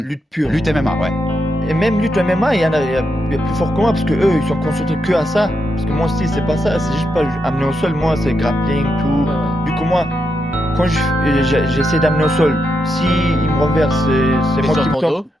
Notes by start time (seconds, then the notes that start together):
0.45 A1 A2
0.87 C4
1.29 A3
1.71 C4
2.13 B3
2.55 C4
2.97 A1 A2
3.39 C4
3.80 A3
4.22 C4
4.64 B3
5.06 C4
5.48 A1 A2
5.90 B3
6.32 G3
6.74 B3
7.16 F#4
7.59 B3
8.00 A1 A2
8.43 B3
8.85 G3
9.27 B3
9.69 F#4
10.11 B3
10.53 A1 A2 E6
10.96 C4 G6
11.38 A3
11.80 C4 F#6
12.22 B3 E6
12.64 C4
13.06 A1 A2 E6
13.48 C4
13.91 A3 D6
14.33 C4
14.75 B3 E6